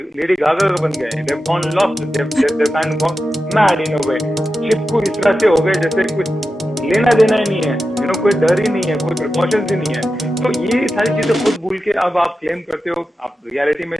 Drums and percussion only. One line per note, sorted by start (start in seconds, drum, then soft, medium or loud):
0.60 closed hi-hat medium
0.77 closed hi-hat medium
0.94 closed hi-hat medium
1.11 closed hi-hat medium
1.28 closed hi-hat loud
1.46 closed hi-hat medium
1.63 closed hi-hat medium
1.71 closed hi-hat soft
1.80 closed hi-hat medium
1.97 closed hi-hat medium
2.14 closed hi-hat medium
2.31 closed hi-hat medium
2.49 closed hi-hat medium
2.66 closed hi-hat medium
2.83 closed hi-hat medium
3.00 closed hi-hat medium
3.08 closed hi-hat soft
3.17 closed hi-hat medium
3.34 closed hi-hat medium
3.51 closed hi-hat medium
3.68 closed hi-hat medium
3.86 closed hi-hat medium
4.03 closed hi-hat medium
4.20 closed hi-hat medium
4.37 closed hi-hat medium
4.46 closed hi-hat soft
4.54 closed hi-hat medium
4.71 closed hi-hat medium
4.89 closed hi-hat medium
5.06 closed hi-hat medium
5.14 closed hi-hat soft
5.23 closed hi-hat medium
5.40 closed hi-hat medium
5.57 closed hi-hat medium
5.74 closed hi-hat medium
5.83 closed hi-hat soft
5.91 closed hi-hat medium
6.09 closed hi-hat medium
6.26 closed hi-hat medium
6.43 closed hi-hat medium
6.60 closed hi-hat medium
6.77 closed hi-hat medium
6.94 closed hi-hat medium
7.11 closed hi-hat medium
7.20 closed hi-hat soft
7.28 closed hi-hat medium
7.46 closed hi-hat medium
7.63 closed hi-hat medium
7.80 closed hi-hat medium
7.97 closed hi-hat medium
8.14 closed hi-hat medium
8.31 closed hi-hat medium
8.48 closed hi-hat medium
8.57 closed hi-hat soft
8.66 closed hi-hat medium
8.83 closed hi-hat medium
9.00 closed hi-hat medium
9.17 closed hi-hat medium
9.34 closed hi-hat medium
9.51 closed hi-hat medium
9.68 closed hi-hat medium
9.86 closed hi-hat medium
9.94 closed hi-hat soft
10.03 closed hi-hat medium
10.20 closed hi-hat medium
10.37 closed hi-hat medium
10.54 closed hi-hat medium
10.71 closed hi-hat medium
10.88 closed hi-hat loud
11.06 closed hi-hat medium
11.23 snare medium
11.23 closed hi-hat medium
11.31 snare medium
11.31 closed hi-hat soft
11.40 closed hi-hat medium
11.46 snare medium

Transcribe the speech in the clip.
लेडी गागा बन गए they've gone lost they've kind gone mad in way चिपकू इस तरह से हो गए जैसे कुछ लेना देना ही नहीं है। यू नो कोई डर ही नहीं है कोई प्रिकॉशन ही नहीं है। तो ये सारी चीज़ें खुद भूल के अब आप क्लेम करते हो आप रियलिटी में